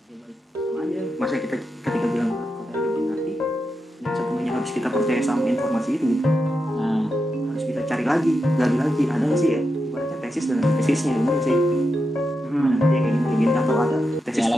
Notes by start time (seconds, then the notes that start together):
0.55 G4 A#4
0.77 D#4
0.99 A#4
1.21 C5
1.86 F3 A#4
2.30 G4
2.74 G4 A#4
2.96 D#4
3.17 A#4
3.40 C5
4.05 F3 A#4
4.49 G4
4.93 G#4 C5
5.15 C#4
5.37 C5
5.58 C#5
6.02 C4
6.24 D#3 C5
6.46 C4
6.67 G#4
7.11 G#4 C5
7.33 C#4
7.56 C5
7.77 C#5
8.21 C4
8.43 D#3 C5
8.65 C4
8.87 G#4
9.31 F4 C5
9.53 C#4
9.75 G#4
9.97 C#5
10.40 C4
10.62 D#3 C5
10.84 G#3
11.07 G4
11.28 C5
11.50 F4 C5
11.72 C#4
11.94 G#4
12.15 C#5
12.59 C4
12.81 D#3 C5
13.03 G#3
13.25 G4
13.47 C5
13.69 G4 A#4
13.90 D#4
14.13 A#4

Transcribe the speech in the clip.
Sama aja masa kita ketika bilang kota Illuminati nggak sepenuhnya harus kita percaya sama informasi itu gitu. Nah. Harus bisa cari lagi gali lagi. Ada nggak sih ya? Ibaratnya tesis dan antitesisnya bener nggak sih? Ada hmm, sih yang kayak gini kayak gini? Atau ada tesis Dialektis.